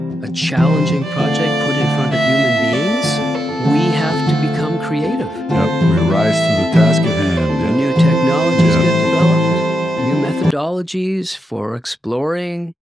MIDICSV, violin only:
0, 0, Header, 1, 2, 480
1, 0, Start_track
1, 0, Key_signature, -1, "minor"
1, 0, Tempo, 615385
1, 928, Time_signature, 4, 2, 24, 8
1, 8194, End_track
2, 0, Start_track
2, 0, Title_t, "Violin"
2, 0, Program_c, 0, 40
2, 453, Note_on_c, 0, 72, 75
2, 786, Note_off_c, 0, 72, 0
2, 811, Note_on_c, 0, 74, 88
2, 1619, Note_off_c, 0, 74, 0
2, 1650, Note_on_c, 0, 76, 96
2, 2132, Note_on_c, 0, 74, 88
2, 2143, Note_off_c, 0, 76, 0
2, 2611, Note_on_c, 0, 69, 84
2, 2622, Note_off_c, 0, 74, 0
2, 4050, Note_off_c, 0, 69, 0
2, 4298, Note_on_c, 0, 72, 83
2, 4657, Note_on_c, 0, 74, 82
2, 4668, Note_off_c, 0, 72, 0
2, 4771, Note_off_c, 0, 74, 0
2, 4776, Note_on_c, 0, 76, 100
2, 5222, Note_off_c, 0, 76, 0
2, 5262, Note_on_c, 0, 76, 93
2, 5480, Note_off_c, 0, 76, 0
2, 5506, Note_on_c, 0, 74, 84
2, 5748, Note_on_c, 0, 72, 92
2, 5759, Note_off_c, 0, 74, 0
2, 8140, Note_off_c, 0, 72, 0
2, 8145, Note_on_c, 0, 74, 92
2, 8194, Note_off_c, 0, 74, 0
2, 8194, End_track
0, 0, End_of_file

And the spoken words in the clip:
a challenging project put in front of human beings, we have to become creative. Yep. we rise to the task at hand. Yeah. New technologies Yeah. get developed, new methodologies for exploring.